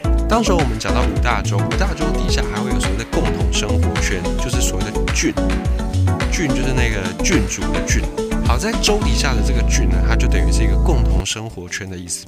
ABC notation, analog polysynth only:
X:1
M:4/4
L:1/16
Q:1/4=107
K:A
V:1 name="Analog polysynth"
[C,E,A,B,E]4- [C,E,A,B,E] z [C,E,A,B,E]4 z [C,E,A,B,E]3 [E,F,G,B,F]2- | [E,F,G,B,F]4 z2 [E,F,G,B,E]4 z [E,F,G,B,G]4 z | [E,F,A,CF]4- [E,F,A,CF] z [E,F,A,CF]4 z [E,F,A,CF]3 [E,A,D]2- | [E,A,D]4 z2 [E,A,D]4 z [E,A,D]4 z |
[C,A,B,E]16 |]